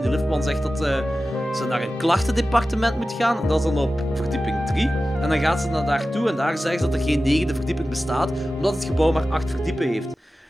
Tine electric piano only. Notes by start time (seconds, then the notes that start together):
0.04 C3 G#3 G4 A#4 D#5
1.31 C3 G#3 G4 A#4 D#5
2.83 C5 G#5
3.01 A#5
3.26 C5 G#5
3.42 C#3 G#3 F4 A#4 D#5
4.09 C#3 G#3 F4 A#4 D#5
4.94 C#3 G#3 F4 A#4 C5
6.80 C3 C4 G4 G#4 D#5
8.07 C3 C4 G4 G#4 D#5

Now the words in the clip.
Die liftman zegt dat eh, ze naar een klachtendepartement moet gaan. En dat is dan op verdieping 3. En dan gaat ze naar daartoe. En daar zeggen ze dat er geen negende verdieping bestaat. Omdat het gebouw maar acht verdiepen heeft.